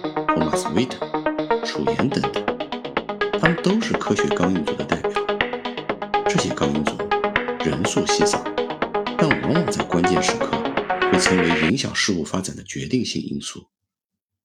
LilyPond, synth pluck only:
\new Staff \with { instrumentName = "Synth pluck" } { \time 4/4 \key gis \minor \tempo 4 = 123 dis16 dis16 dis'16 dis16 fis16 ais16 fis16 ais,16 dis16 dis16 dis'16 dis16 ais16 ais16 dis16 ais16 | gis16 gis16 gis'16 gis16 b16 dis'16 b16 dis16 ais16 gis16 gis'16 gis16 b16 b16 b16 dis16 | gis16 gis16 gis'16 gis16 b16 dis'16 b16 dis16 ais16 gis16 gis'16 gis16 b16 b16 b16 dis16 | gis16 gis16 gis'16 gis16 b16 dis'16 b16 dis16 ais16 gis16 gis'16 gis16 b16 b16 b16 dis16 |
gis16 gis16 gis'16 gis16 b16 dis'16 b16 dis16 ais16 gis16 b16 gis16 dis'16 gis16 gis16 gis16 | fis16 fis16 fis'16 fis16 ais16 cis'16 ais16 cis16 gis16 fis16 fis'16 fis16 ais16 ais16 ais16 cis16 | }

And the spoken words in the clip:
托马斯·韦特、楚言等等，他们都是科学钢印族的代表。这些钢印族人数稀少，但往往在关键时刻会成为影响事物发展的决定性因素。